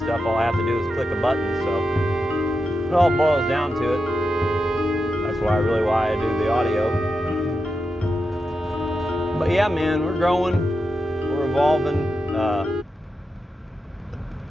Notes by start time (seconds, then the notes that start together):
Already playing: F2 D#4
0.02 A#4
0.18 F4 C5
0.53 F2 F4 G4, frame drum
0.90 A#4
1.24 D#4 A#4, frame drum
1.60 F4 C5
1.96 frame drum
2.30 D#4
2.66 F4
3.00 F2 F4 F5, frame drum
3.54 D#5
3.71 D#4 G#4 C#5, frame drum
4.06 F4 C5
4.42 frame drum
4.78 D#4 G#4
5.13 F4
5.48 F2 F4 G4 A#4, frame drum
5.85 C5, frame drum
6.20 D#4 C#5, frame drum
6.56 F4 D#5
6.94 frame drum
7.28 D#4, frame drum
7.65 F4
8.01 F2 D#4 F4, frame drum
8.74 D#4, frame drum
9.09 F4
9.47 frame drum
9.80 D#4 F4
10.16 F4
10.51 F2 F4 G4, frame drum
11.22 D#4, frame drum
11.57 F4
11.94 frame drum
12.28 D#4
12.64 F4 G#4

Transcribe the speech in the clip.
stuff. All I have to do is click a button. So it all boils down to it. That's why really why I do the audio. but yeah, man, we're growing we're evolving. Uh,